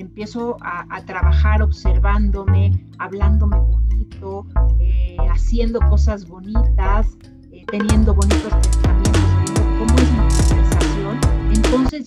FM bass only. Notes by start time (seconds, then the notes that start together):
1.23 D2
1.85 A1
2.48 F#2
3.22 D2
3.52 A1
4.56 A1
5.19 E1
5.81 C#2
6.55 A1
6.85 E1
7.89 D2
8.52 A1
9.14 F#2
9.89 D2
10.19 A1
11.23 A1
11.85 E1